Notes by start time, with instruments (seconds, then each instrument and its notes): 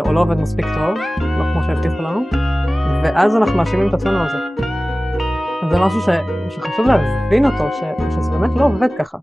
0.04 upright bass G#1, ukulele D#4 F#4 G#4 C5
0.38 ukulele D#4 F#4 C5
0.62 ukulele D#4 F#4 G#4 C5, pedal steel guitar F#4 D#5
0.95 ukulele D#4 F#4 C5, pedal steel guitar C5 G#5
1.17 upright bass D#2, ukulele D#4 G#4, pedal steel guitar C5 F#5
1.21 ukulele F#4 C5
1.53 ukulele D#4 F#4 C5
1.75 ukulele D#4 F#4 G#4 C5
1.97 pedal steel guitar F5
2.08 ukulele D#4 F#4 C5
2.31 upright bass C#2, ukulele C#4 F4 G#4 B4, pedal steel guitar G#4 F5
2.64 ukulele C#4 F4 B4, pedal steel guitar F#4
2.68 pedal steel guitar D#5
2.88 ukulele C#4 F4 G#4 B4
3.19 ukulele C#4 F4 B4
3.44 upright bass G#1, ukulele C#4 F4 G#4 B4, pedal steel guitar C#5
3.49 pedal steel guitar F4
3.66 pedal steel guitar D#4 B4
3.77 ukulele C#4 F4 B4
3.81 pedal steel guitar F#4 D#5
3.99 ukulele C#4 F4 G#4 B4
4.06 pedal steel guitar G#4 F5
4.33 ukulele C#4 F4 B4
4.57 upright bass B1, ukulele D#4 F#4 A#4 B4
4.63 pedal steel guitar A#4 F#5
4.88 ukulele D#4 F#4 B4
5.13 ukulele D#4 F#4 A#4 B4
5.20 pedal steel guitar D#5 A#5
5.47 ukulele D#4 F#4 B4
5.70 upright bass F#2, ukulele D#4 F#4 A#4 B4
5.77 pedal steel guitar D#5 B5
6.02 ukulele D#4 F#4 B4
6.27 ukulele D#4 F#4 A#4 B4
6.59 ukulele D#4 F#4 B4
6.65 pedal steel guitar C#5 A#5
6.84 upright bass G#1, ukulele D#4 F#4 G#4 C5
6.89 pedal steel guitar C5 G#5
7.18 ukulele D#4 F#4 C5
7.43 ukulele D#4 F#4 G#4 C5, pedal steel guitar C5 F#5
7.76 ukulele D#4 F#4 C5
7.98 upright bass D#2, ukulele D#4 F#4 G#4 C5
8.32 ukulele D#4 F#4 C5
8.56 ukulele D#4 F#4 G#4 C5
8.90 ukulele D#4 F#4 C5